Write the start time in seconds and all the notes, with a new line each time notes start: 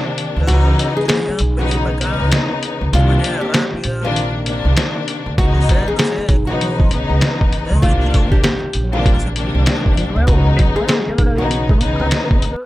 Already playing: C3 D#3 A#3 D4
0.18 closed hi-hat
0.36 D2
0.47 C#2 C#3 E3 B3 D#4 F#4, closed hi-hat
0.79 closed hi-hat
0.97 G#4
1.08 G#4, snare, closed hi-hat
1.28 muted upright bass stroke
1.39 B1, closed hi-hat
1.58 C#3 E3 B3 D#4 F#4
1.71 closed hi-hat
2.01 C#3 E3 B3 D#4, closed hi-hat
2.20 C#2
2.32 snare, closed hi-hat
2.63 closed hi-hat
2.81 C#2
2.92 C2 C3 D#3 A#3 D4 F4, closed hi-hat
3.24 closed hi-hat
3.41 G4
3.54 G4, snare, closed hi-hat
3.73 muted upright bass stroke
3.84 A#1, closed hi-hat
4.03 C3 D#3 A#3 D4 F4
4.16 closed hi-hat
4.45 C3 D#3 A#3 D4, closed hi-hat
4.65 C2
4.77 snare, closed hi-hat
5.08 closed hi-hat
5.26 D2
5.37 C#2 C#3 E3 B3 D#4 F#4, kick, closed hi-hat
5.69 kick, closed hi-hat
5.88 G#4
5.98 G#4, snare, closed hi-hat
6.18 muted upright bass stroke
6.29 B1, kick, closed hi-hat
6.47 C#3 E3 B3 D#4 F#4
6.61 closed hi-hat
6.80 kick
6.90 C#3 E3 B3 D#4, closed hi-hat
7.10 C#2
7.21 snare, closed hi-hat
7.41 kick
7.53 closed hi-hat
7.71 C#2
7.81 C2 C3 D#3 A#3 D4 F4, kick, closed hi-hat
8.14 kick, closed hi-hat
8.32 G4, kick
8.43 G4, snare, closed hi-hat
8.63 muted upright bass stroke
8.73 A#1, closed hi-hat
8.92 C3 D#3 A#3 D4 F4
9.06 kick, closed hi-hat
9.34 C3 D#3 A#3 D4, closed hi-hat
9.55 C2
9.66 snare, closed hi-hat
9.86 kick
9.97 closed hi-hat
10.16 D2
10.27 C#2 C#3 E3 B3 D#4 F#4, kick, closed hi-hat
10.59 kick, closed hi-hat
10.76 G#4
10.88 G#4, snare, closed hi-hat
11.08 muted upright bass stroke
11.18 B1, kick, closed hi-hat
11.37 C#3 E3 B3 D#4 F#4
11.51 closed hi-hat
11.69 kick
11.80 C#3 E3 B3 D#4, closed hi-hat
12.00 C#2
12.11 snare, closed hi-hat
12.31 kick
12.42 closed hi-hat